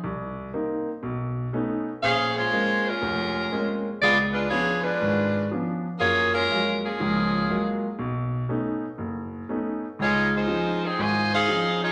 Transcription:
X:1
M:4/4
L:1/8
Q:"Swing" 1/4=121
K:Db
V:1 name="Saxophone section"
z8 | [DAcf] [A,Fcd]2 [A,DFB]4 z | [_CFA=d] [A,=DF_c] [CFA_d] [A,=DFc]3 z2 | [B,FAd] [A,DFB]2 [F,B,DA]4 z |
z8 | [A,EFd] [A,EFc]2 [F,CEA] [Fcea] [EAcf]2 [A,EFd] |]
V:2 name="Grand piano"
C,,2 [B,CE] z _C,,2 [=A,_CDE] z | B,,,2 [A,B,CD] z F,,,2 [A,B,CD] z | D,,2 [F,_CD=D] z A,,,2 [F,C_D=D] z | [G,,B,]2 [G,A,B,F] z [D,,F,]2 [G,A,B,F] z |
_C,,2 [=A,_CDE] z G,,,2 [A,CDE] z | D,,2 [F,CDE] z A,,,2 [F,CDE] z |]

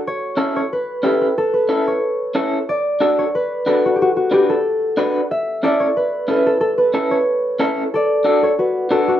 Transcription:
X:1
M:4/4
L:1/16
Q:1/4=183
K:D
V:1 name="Harp"
c6 c2 B4 A2 B2 | A2 B4 c8 z2 | d6 c2 B4 A2 F3/2 G/2 | F2 F2 G2 A8 z2 |
e4 d2 c2 B4 A2 A2 | A2 B4 c8 z2 | [Ad]6 [Ac]2 [FB]4 [FA]2 [DF]2 |]
V:2 name="Clean electric guitar"
z4 [CEA]2 z6 [CEG]2 z2 | z4 [CEA]2 z6 [CEA]2 z2 | z4 [DFA]2 z6 [DFB]2 z2 | z4 [DFB]2 z6 [DFB]2 z2 |
z4 [CEA]2 z6 [CEB]2 z2 | z4 [CEA]2 z6 [CEA]2 z2 | z4 [DFA]2 z6 [DFA]2 z2 |]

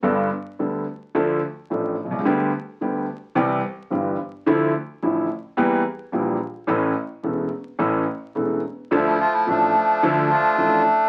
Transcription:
X:1
M:4/4
L:1/16
Q:1/4=108
K:Dm
V:1 name="Bandoneon"
z16 | z16 | z16 | z16 |
D E F E D6 F4 z2 |]
V:2 name="Bandoneon"
z16 | z16 | z16 | z16 |
[F,A,]4 [F,A,]6 [A,D]6 |]
V:3 name="Grand piano" clef=bass
[G,,,G,,G,=B,DA]2 z2 [D,,D,G,B,DA]2 z2 [D,,D,F,A,DA]2 z2 [A,,,A,,F,A,DA]2 z/2 =B,,,/2 C,,/2 ^C,,/2 | [D,,D,G,=B,G]2 z2 [D,,D,G,B,G]2 z2 [C,,C,E,G,CG]2 z2 [G,,,G,,E,G,CG]2 z2 | [D,,D,F,A,E]2 z2 [A,,,A,,D,F,A,E]2 z2 [E,,E,G,B,G]2 z2 [B,,,B,,E,G,B,G]2 z2 | [A,,,A,,E,A,^CA]2 z2 [E,,,E,,E,A,CA]2 z2 [A,,,A,,E,A,CA]2 z2 [E,,,E,,E,A,CA]2 z2 |
[D,,D,F,A,DA]2 z2 [A,,,A,,F,A,DA]2 z2 [D,,D,F,A,DA]2 z2 [A,,,A,,F,A,DA]2 z2 |]
V:4 name="Upright bass" clef=bass
G,,,3/2 z2 z/2 D,,3/2 z2 z/2 D,,3/2 z2 z/2 A,,,3/2 z =B,,,/2 C,,/2 ^C,,/2 | D,,3/2 z2 z/2 D,,3/2 z2 z/2 C,,3/2 z2 z/2 G,,,3/2 z2 z/2 | D,,3/2 z2 z/2 A,,,3/2 z2 z/2 E,,3/2 z2 z/2 B,,,3/2 z2 z/2 | A,,,3/2 z2 z/2 E,,,3/2 z2 z/2 A,,,3/2 z2 z/2 E,,,3/2 z2 z/2 |
D,,3/2 z2 z/2 A,,,3/2 z2 z/2 D,,3/2 z2 z/2 A,,,3/2 z2 z/2 |]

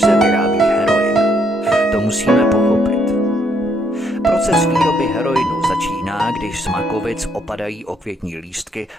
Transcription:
X:1
M:4/4
L:1/16
Q:"Swing 16ths" 1/4=107
K:C#dor
V:1 name="Grand piano"
e f3 e2 d2 e3- e/2 e/2 d4 | c12 z2 e2 | g3/2 b/2 a4 b2 b4 a3 g- | g6- g z8 z |]
V:2 name="Synth keys"
[G,CEFA]16 | [G,B,CEB]16 | [E,CDB]16 | [E,CDB]16 |]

